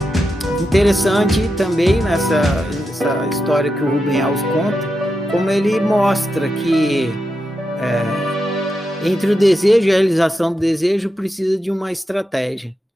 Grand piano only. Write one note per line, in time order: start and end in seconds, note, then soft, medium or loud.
0.00 0.37 B3 medium
0.00 0.37 D4 medium
0.00 0.37 G4 medium
0.72 1.51 G2 medium
0.72 1.51 B3 medium
0.72 1.51 E4 medium
0.72 1.51 G4 medium
1.86 2.65 G2 medium
1.86 2.66 B3 medium
1.86 2.66 E4 medium
1.86 2.66 G4 loud
3.00 3.80 B3 medium
3.00 3.80 D4 medium
3.00 3.80 G4 medium
4.15 4.94 B3 medium
4.15 4.94 D4 medium
4.15 4.94 G4 medium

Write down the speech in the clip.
interessante também nessa essa história que o Rubem Alves conta, como ele mostra que é, entre o desejo e a realização do desejo precisa de uma estratégia.